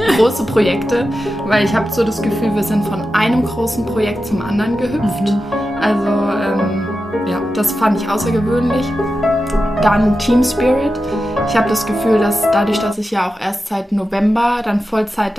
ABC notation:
X:1
M:3/4
L:1/16
Q:1/4=112
K:C#dor
V:1 name="Upright piano"
a G [ca] C, c G [ca] C, a G [ca] C, | g G [cg] E, c G [cg] E, g G [cg] E, | a G [Ba] A,, B G [Ba] A,, a G [Ba] A,, | z4 c4 d3 B |
c4 A6 z2 | z4 c4 e4 | d4 B6 z2 | c8 e4 |]
V:2 name="Upright piano" clef=bass
F,,4 [G,C]8 | E,,4 [G,C]8 | D,,4 [G,B,]8 | C,,2 G,2 C2 E2 C2 G,2 |
F,,2 G,2 C2 F2 C2 G,2 | E,,2 G,2 C2 G2 C2 G,2 | D,,2 G,2 D2 G2 D2 G,2 | C,,2 G,2 E2 G2 E2 G,2 |]